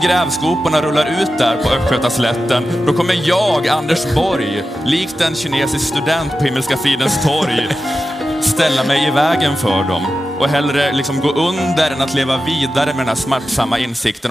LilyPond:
<<
  \new Staff \with { instrumentName = "Upright piano" } { \time 3/4 \key ees \dorian \tempo 4 = 79 a''4 ees''16 f''16 ges''16 f''16 ees''16 c''16 des''8~ | des''2~ des''8 r8 | r4 bes''8 aes''8 ges''8 bes''8 | aes''8 ges''8 f''8 ees''8 c''8 aes''8 |
ges''8 aes''8 bes''4 ges''4 | f''4 a''4. r8 | }
  \new Staff \with { instrumentName = "Upright piano" } { \time 3/4 \key ees \dorian f,8 c8 a8 ees'8 a8 c8 | bes,8 f8 bes8 <f' f''>8 <bes ees''>8 <des' des''>8 | ees,8 bes,8 ees8 ges8 bes8 ges8 | aes,8 ees8 c'8 ees'8 aes'8 ees'8 |
ges,8 des8 bes8 des'8 ges'8 des'8 | f,8 c8 f,8 c8 a8 c'8 | }
>>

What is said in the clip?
grävskoporna rullar ut där på Östgötaslätten, då kommer jag, Anders Borg, likt en kinesisk student på Himmelska fridens torg, ställa mig i vägen för dem och hellre liksom gå under än att leva vidare med den här smärtsamma insikten